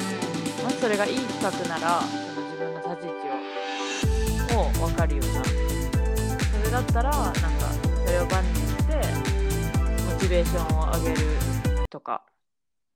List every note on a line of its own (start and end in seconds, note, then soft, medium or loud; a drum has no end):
0.00 2.08 A2 medium
0.00 2.08 D3 medium
0.00 2.08 G3 medium
0.00 0.20 D4 medium
0.00 0.20 G4 medium
0.00 2.08 G4 medium
0.00 0.20 A4 medium
0.00 0.20 B4 medium
0.00 2.08 B4 medium
0.00 0.20 G5 loud
0.00 riser medium
0.10 closed hi-hat soft
0.22 0.55 D4 loud
0.22 0.55 G4 medium
0.22 0.31 B4 loud
0.22 0.55 B4 medium
0.22 0.55 G5 loud
0.22 snare medium
0.22 closed hi-hat medium
0.34 0.43 D4 medium
0.34 snare medium
0.34 closed hi-hat soft
0.46 0.55 D4 medium
0.46 snare medium
0.46 closed hi-hat medium
0.46 open hi-hat loud
0.58 0.68 D4 medium
0.58 0.68 G4 medium
0.58 0.68 B4 medium
0.58 0.68 G5 loud
0.58 snare medium
0.58 closed hi-hat soft
0.69 1.03 D4 loud
0.69 1.02 G4 medium
0.69 1.02 B4 medium
0.69 0.79 B4 loud
0.69 1.02 G5 loud
0.69 snare medium
0.69 snare loud
0.69 closed hi-hat loud
0.69 closed hi-hat medium
0.82 0.91 D4 medium
0.82 snare medium
0.82 closed hi-hat soft
0.93 1.03 D4 medium
0.93 snare loud
0.93 open hi-hat loud
1.05 1.15 D4 medium
1.05 1.15 G4 medium
1.05 1.15 B4 medium
1.05 1.15 G5 loud
1.05 snare medium
1.05 closed hi-hat soft
1.17 1.50 D4 loud
1.17 1.50 G4 medium
1.17 1.50 B4 medium
1.17 1.27 B4 medium
1.17 1.50 G5 loud
1.17 snare loud
1.17 closed hi-hat medium
1.17 closed hi-hat loud
1.29 1.39 D4 medium
1.29 snare medium
1.29 closed hi-hat soft
1.41 1.51 D4 medium
1.41 snare medium
1.41 open hi-hat medium
1.41 open hi-hat loud
1.53 1.63 D4 loud
1.53 1.63 G4 medium
1.53 1.63 B4 medium
1.53 1.63 G5 loud
1.53 snare medium
1.53 closed hi-hat soft
1.65 1.98 D4 loud
1.65 1.98 G4 medium
1.65 1.98 B4 medium
1.65 1.74 B4 loud
1.65 1.98 G5 loud
1.65 snare loud
1.65 closed hi-hat loud
1.65 closed hi-hat medium
1.77 1.86 D4 medium
1.77 snare medium
1.77 closed hi-hat soft
1.88 1.98 D4 medium
1.88 snare loud
1.88 closed hi-hat medium
1.88 open hi-hat loud
2.00 2.10 D4 medium
2.00 2.11 G4 medium
2.00 2.11 B4 medium
2.00 2.10 G5 loud
2.00 snare medium
2.00 closed hi-hat soft
2.12 2.34 D4 loud
2.12 2.34 G4 medium
2.12 2.34 B4 medium
2.12 2.34 G5 loud
2.36 2.58 D4 loud
2.36 2.58 G4 medium
2.36 2.58 B4 loud
2.36 2.58 G5 loud
2.60 2.82 D4 loud
2.60 2.82 G4 medium
2.60 2.82 B4 medium
2.60 2.82 G5 loud
2.84 3.06 D4 loud
2.84 3.06 G4 medium
2.84 3.06 B4 loud
2.84 3.06 G5 loud
3.08 3.30 D4 loud
3.08 3.30 G4 medium
3.08 3.30 B4 medium
3.08 3.30 G5 loud
3.08 reverse cymbal medium
3.31 3.53 D4 loud
3.31 3.53 G4 medium
3.31 3.53 B4 medium
3.31 3.53 G5 loud
3.55 3.77 D4 loud
3.55 3.77 G4 medium
3.55 3.77 B4 medium
3.55 3.77 G5 loud
3.79 4.01 D4 loud
3.79 4.01 G4 loud
3.79 4.01 B4 loud
3.79 4.01 G5 loud
4.03 11.61 C3 medium
4.03 11.61 A3 medium
4.03 4.36 C4 loud
4.03 11.61 E4 medium
4.03 4.12 G4 loud
4.03 11.85 G4 medium
4.03 4.36 A4 medium
4.03 4.46 A4 loud
4.03 4.36 B4 medium
4.03 11.61 B4 medium
4.03 4.36 G5 loud
4.03 4.46 A5 loud
4.03 kick loud
4.03 closed hi-hat loud
4.03 crash loud
4.03 sub drop medium
4.03 shaker soft
4.15 4.24 A3 medium
4.15 closed hi-hat soft
4.27 4.44 A1 medium
4.27 4.36 A3 medium
4.27 closed hi-hat medium
4.27 open hi-hat loud
4.27 shaker medium
4.39 5.32 C4 medium
4.39 5.32 A4 medium
4.39 5.32 B4 medium
4.39 5.32 G5 loud
4.39 closed hi-hat soft
4.39 shaker medium
4.50 4.60 A3 medium
4.50 kick loud
4.50 snare loud
4.50 clap loud
4.50 closed hi-hat medium
4.50 shaker soft
4.62 4.72 A3 medium
4.62 snare medium
4.62 closed hi-hat soft
4.74 4.92 A1 loud
4.74 5.84 E4 medium
4.74 closed hi-hat medium
4.74 open hi-hat loud
4.74 shaker loud
4.86 snare medium
4.86 closed hi-hat soft
4.86 shaker soft
4.98 kick loud
4.98 closed hi-hat loud
4.98 closed hi-hat medium
4.98 shaker soft
5.10 closed hi-hat soft
5.22 5.40 A1 medium
5.22 5.84 B4 loud
5.22 5.84 B5 loud
5.22 snare medium
5.22 open hi-hat medium
5.22 open hi-hat loud
5.22 shaker medium
5.34 5.43 C4 medium
5.34 5.43 A4 medium
5.34 5.43 B4 medium
5.34 5.43 A5 loud
5.34 closed hi-hat soft
5.34 shaker soft
5.46 5.91 C4 medium
5.46 5.91 A4 medium
5.46 5.91 B4 medium
5.46 5.91 A5 loud
5.46 kick loud
5.46 snare loud
5.46 clap loud
5.46 closed hi-hat medium
5.46 shaker soft
5.58 closed hi-hat soft
5.69 5.87 A1 medium
5.69 closed hi-hat medium
5.69 open hi-hat loud
5.69 shaker medium
5.82 closed hi-hat soft
5.82 shaker soft
5.93 6.26 C4 medium
5.93 6.03 E4 loud
5.93 6.26 A4 medium
5.93 6.36 A4 medium
5.93 6.26 B4 medium
5.93 6.26 G5 loud
5.93 6.36 A5 loud
5.93 kick loud
5.93 closed hi-hat loud
5.93 closed hi-hat medium
5.93 shaker soft
6.05 6.15 A3 medium
6.05 closed hi-hat soft
6.16 6.35 A1 loud
6.16 6.27 A3 medium
6.16 closed hi-hat medium
6.16 open hi-hat loud
6.16 shaker medium
6.29 7.22 C4 medium
6.29 7.22 A4 medium
6.29 7.22 B4 medium
6.29 7.22 G5 loud
6.29 closed hi-hat soft
6.29 shaker medium
6.41 6.51 A3 medium
6.41 kick loud
6.41 snare loud
6.41 clap loud
6.41 closed hi-hat medium
6.41 shaker soft
6.53 6.62 A3 medium
6.53 closed hi-hat soft
6.65 6.82 A1 loud
6.65 7.74 D4 medium
6.65 closed hi-hat medium
6.65 open hi-hat loud
6.65 shaker medium
6.77 snare soft
6.77 closed hi-hat soft
6.77 shaker medium
6.88 kick loud
6.88 closed hi-hat medium
6.88 closed hi-hat loud
6.88 shaker soft
7.01 closed hi-hat soft
7.12 7.30 A1 medium
7.12 closed hi-hat medium
7.12 open hi-hat loud
7.12 shaker loud
7.24 7.33 C4 medium
7.24 7.33 A4 medium
7.24 7.33 B4 medium
7.24 7.33 A5 loud
7.24 closed hi-hat soft
7.24 shaker soft
7.36 7.81 C4 medium
7.36 7.81 A4 medium
7.36 7.81 B4 medium
7.36 7.81 A5 loud
7.36 kick loud
7.36 snare loud
7.36 clap loud
7.36 closed hi-hat loud
7.36 closed hi-hat medium
7.36 shaker soft
7.48 closed hi-hat soft
7.60 7.78 A1 medium
7.60 closed hi-hat medium
7.60 open hi-hat loud
7.60 shaker loud
7.72 closed hi-hat soft
7.72 shaker medium
7.83 8.17 C4 loud
7.83 7.93 E4 loud
7.83 8.17 A4 medium
7.83 8.27 B4 loud
7.83 8.17 B4 medium
7.83 8.17 G5 loud
7.83 8.27 B5 loud
7.83 kick loud
7.83 closed hi-hat loud
7.83 closed hi-hat medium
7.83 shaker soft
7.96 8.05 A3 medium
7.96 closed hi-hat soft
8.07 8.25 A1 loud
8.07 8.17 A3 medium
8.07 closed hi-hat medium
8.07 open hi-hat loud
8.07 shaker medium
8.20 9.13 C4 medium
8.20 9.13 A4 medium
8.20 9.13 B4 medium
8.20 9.13 G5 loud
8.20 closed hi-hat soft
8.20 shaker medium
8.31 8.41 A3 medium
8.31 kick loud
8.31 snare loud
8.31 clap loud
8.31 closed hi-hat medium
8.31 shaker soft
8.44 8.53 A3 medium
8.44 snare medium
8.44 closed hi-hat soft
8.55 8.73 A1 loud
8.55 9.65 D4 medium
8.55 closed hi-hat medium
8.55 open hi-hat loud
8.55 shaker medium
8.67 snare medium
8.67 closed hi-hat soft
8.67 shaker medium
8.79 kick loud
8.79 closed hi-hat medium
8.79 shaker soft
8.91 closed hi-hat soft
9.03 9.20 A1 medium
9.03 9.76 G4 loud
9.03 9.74 G5 loud
9.03 snare medium
9.03 open hi-hat loud
9.03 open hi-hat medium
9.03 shaker medium
9.15 9.24 C4 medium
9.15 9.24 A4 medium
9.15 9.24 B4 medium
9.15 9.24 A5 loud
9.15 closed hi-hat soft
9.15 shaker medium
9.27 9.72 C4 medium
9.27 9.72 A4 medium
9.27 9.72 B4 medium
9.27 9.72 A5 loud
9.27 kick loud
9.27 snare loud
9.27 clap loud
9.27 closed hi-hat medium
9.27 shaker soft
9.39 closed hi-hat soft
9.50 9.68 A1 medium
9.50 closed hi-hat medium
9.50 open hi-hat loud
9.50 shaker medium
9.63 closed hi-hat soft
9.63 shaker medium
9.74 10.07 C4 medium
9.74 10.17 E4 loud
9.74 9.84 G4 loud
9.74 10.07 A4 medium
9.74 10.07 B4 medium
9.74 10.17 E5 medium
9.74 10.07 G5 loud
9.74 kick loud
9.74 closed hi-hat medium
9.74 shaker soft
9.86 9.96 A3 medium
9.86 closed hi-hat soft
9.98 10.16 A1 loud
9.98 10.08 A3 medium
9.98 closed hi-hat medium
9.98 open hi-hat loud
9.98 shaker loud
10.10 11.03 C4 medium
10.10 11.03 A4 medium
10.10 11.03 B4 medium
10.10 11.03 G5 loud
10.10 closed hi-hat soft
10.10 shaker medium
10.22 10.32 A3 medium
10.22 kick loud
10.22 snare loud
10.22 clap loud
10.22 closed hi-hat medium
10.22 shaker soft
10.34 10.43 A3 medium
10.34 closed hi-hat soft
10.45 10.63 A1 loud
10.45 11.55 C4 medium
10.45 closed hi-hat medium
10.45 open hi-hat loud
10.45 shaker loud
10.58 snare soft
10.58 closed hi-hat soft
10.58 shaker medium
10.69 kick loud
10.69 closed hi-hat medium
10.69 shaker soft
10.82 closed hi-hat soft
10.93 11.11 A1 medium
10.93 closed hi-hat medium
10.93 open hi-hat loud
10.93 shaker loud
11.05 11.14 C4 loud
11.05 11.14 A4 medium
11.05 11.14 B4 medium
11.05 11.14 A5 loud
11.05 closed hi-hat soft
11.05 shaker medium
11.17 11.62 C4 medium
11.17 11.62 A4 medium
11.17 11.62 B4 medium
11.17 11.62 A5 loud
11.17 kick loud
11.17 snare loud
11.17 clap loud
11.17 closed hi-hat medium
11.17 shaker soft
11.29 closed hi-hat soft
11.41 11.59 A1 medium
11.41 closed hi-hat medium
11.41 open hi-hat loud
11.41 shaker loud
11.53 closed hi-hat soft
11.53 shaker medium
11.65 11.85 B2 medium
11.65 11.85 D3 medium
11.65 11.85 G3 medium
11.65 11.85 D4 loud
11.65 11.85 D4 medium
11.65 11.85 G4 medium
11.65 11.85 B4 medium
11.65 11.74 B4 loud
11.65 11.85 B4 loud
11.65 11.85 G5 loud
11.65 11.85 B5 loud
11.65 kick loud
11.65 closed hi-hat medium
11.65 shaker soft
11.77 11.85 D4 medium
11.77 closed hi-hat soft